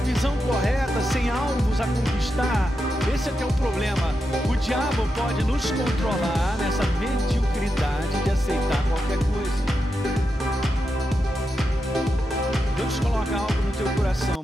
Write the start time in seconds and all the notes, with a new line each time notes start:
Already playing: B1 D3 G3 B3
0.04 closed hi-hat, tambourine
0.16 B3 D4 G4, kick, clap, closed hi-hat, ride, tambourine
0.29 tambourine
0.40 open hi-hat
0.52 B1 B3 D4 G4, closed hi-hat, tambourine
0.64 B3 D4 G4, kick, closed hi-hat, ride, tambourine
0.76 tambourine
0.88 B1 B3 D4 G4, cross-stick, open hi-hat
1.00 closed hi-hat, tambourine
1.12 kick, clap, closed hi-hat, ride, tambourine
1.23 B1 B3 D4 G4, closed hi-hat, tambourine
1.35 clap, open hi-hat
1.47 closed hi-hat, tambourine
1.59 kick, closed hi-hat, ride, tambourine
1.71 B1 B3 D4 G4, tambourine
1.83 open hi-hat
1.95 closed hi-hat, tambourine
2.07 B3 D4 G4, kick, clap, closed hi-hat, ride, tambourine
2.19 tambourine
2.31 open hi-hat
2.42 B1 B3 D4 G4, closed hi-hat, tambourine
2.54 C2 C3 C4 D#4 G4, kick, closed hi-hat, ride, tambourine
2.67 tambourine
2.78 C2 C4 D#4 G4, cross-stick, open hi-hat
2.90 closed hi-hat, tambourine
3.02 kick, clap, closed hi-hat, ride, tambourine
3.14 C2 C4 D#4 G4, closed hi-hat, tambourine
3.26 open hi-hat
3.38 closed hi-hat, tambourine
3.50 kick, closed hi-hat, ride, tambourine
3.62 C2 C4 D#4 G4, tambourine
3.73 open hi-hat
3.85 closed hi-hat, tambourine
3.97 C4 D#4 G4, kick, clap, closed hi-hat, ride, tambourine
4.10 tambourine
4.21 open hi-hat
4.33 C2 C4 D#4 G4, closed hi-hat, tambourine
4.45 C2 C4 D#4 G4, kick, closed hi-hat, ride, tambourine
4.57 cross-stick, tambourine
4.69 C2 C4 D#4 G4, cross-stick, open hi-hat
4.81 closed hi-hat, tambourine
4.92 kick, clap, closed hi-hat, ride, tambourine
5.04 C2 C4 D#4 G4, closed hi-hat, tambourine
5.16 clap, open hi-hat
5.28 closed hi-hat, tambourine
5.40 kick, closed hi-hat, ride, tambourine, swell
5.52 C2 C4 D#4 G4, closed hi-hat, tambourine
5.64 C2 C4 D#4 A4, snare, open hi-hat
5.76 closed hi-hat, tambourine
5.88 kick, snare, clap, closed hi-hat, ride, tambourine
6.00 C2 C4 D#4 C5, snare, tambourine
6.11 snare, open hi-hat
6.23 snare, closed hi-hat, tambourine
6.35 G1 G3 B3 D4 G4 B4, kick, closed hi-hat, crash, ride, tambourine
6.48 tambourine
6.59 G1 B3 D4 G4, cross-stick, open hi-hat
6.71 closed hi-hat, tambourine
6.83 kick, clap, closed hi-hat, ride, tambourine
6.95 G1 B3 D4 G4, closed hi-hat, tambourine
7.07 open hi-hat
7.19 closed hi-hat, tambourine
7.31 kick, closed hi-hat, ride, tambourine
7.42 G1 B3 D4 G4, tambourine
7.54 open hi-hat
7.66 closed hi-hat, tambourine
7.78 B3 D4 G4, kick, clap, closed hi-hat, ride, tambourine
7.91 tambourine
8.02 open hi-hat
8.14 G1 B3 D4 G4, closed hi-hat, tambourine
8.26 G1 B3 D4 G4, kick, closed hi-hat, ride, tambourine
8.38 tambourine
8.50 G1 B3 D4 G4, cross-stick, open hi-hat
8.62 closed hi-hat, tambourine
8.73 kick, clap, closed hi-hat, ride, tambourine
8.85 G1 B3 D4 G4, closed hi-hat, tambourine
8.97 clap, open hi-hat
9.09 closed hi-hat, tambourine
9.21 kick, closed hi-hat, ride, tambourine
9.33 G1 B3 D4 G4, tambourine
9.45 open hi-hat
9.57 closed hi-hat, tambourine
9.69 G2 B3 D4 G4, kick, clap, closed hi-hat, ride, tambourine
9.81 tambourine
9.92 open hi-hat
10.04 G1 B3 D4 G4, closed hi-hat, tambourine
10.16 C2 C3 C4 E4 G4, kick, closed hi-hat, ride, tambourine
10.29 tambourine
10.40 C2 C4 E4 G4, cross-stick, open hi-hat
10.52 closed hi-hat, tambourine
10.64 kick, clap, closed hi-hat, ride, tambourine
10.76 C2 C4 E4 G4, closed hi-hat, tambourine
10.88 open hi-hat
11.00 closed hi-hat, tambourine
11.12 kick, closed hi-hat, ride, tambourine
11.23 C2 C4 E4 G4, tambourine
11.35 open hi-hat
11.47 closed hi-hat, tambourine
11.59 C4 E4 G4, kick, clap, closed hi-hat, ride, tambourine
11.72 tambourine
11.83 open hi-hat
11.95 C2 C4 E4 G4, closed hi-hat, tambourine
12.07 C2 A3 C4 E4 G4, kick, closed hi-hat, ride, tambourine
12.19 cross-stick, tambourine
12.30 C2 C4 E4 G4, cross-stick, open hi-hat
12.42 closed hi-hat, tambourine
12.54 kick, clap, closed hi-hat, ride, tambourine
12.66 C2 C4 E4 G4, closed hi-hat, tambourine
12.78 clap, open hi-hat
12.90 closed hi-hat, tambourine
13.02 kick, closed hi-hat, ride, tambourine
13.14 C2 C4 E4 G4, tambourine
13.26 open hi-hat
13.38 closed hi-hat, tambourine
13.50 C2 C4 E4 G4, kick, clap, closed hi-hat, ride, tambourine
13.62 closed hi-hat, tambourine
13.73 open hi-hat
13.85 C2 C4 E4 G4, closed hi-hat, tambourine
13.97 B1 D3 G3 B3 D4 G4, kick, closed hi-hat, ride, tambourine
14.10 tambourine
14.21 B1 B3 D4 G4, cross-stick, open hi-hat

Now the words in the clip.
visão correta, sem alvos a conquistar, esse é que é o problema. O diabo pode nos controlar nessa mediocridade de aceitar qualquer coisa. Deus coloca algo no teu coração,